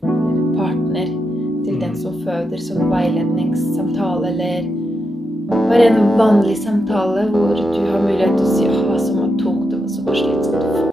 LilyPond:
<<
  \new Staff \with { instrumentName = "Tine electric piano" } { \time 6/8 \key e \minor \tempo 4. = 44 r2. | r2. | r2. | r2 <d' g'>8 <fis' b'>16 <e' a'>16 | }
  \new Staff \with { instrumentName = "Tine electric piano" } { \time 6/8 \key e \minor <e a b d' fis'>2. | <e a b d' e'>2. | <g b d' e'>2. | <g a c' e'>2. | }
  \new Staff \with { instrumentName = "Bassoon" } { \clef bass \time 6/8 \key e \minor r2. | r2. | a,4 e,8 e,8 e,4 | d,4 d,8 r8 d,8 dis,8 | }
>>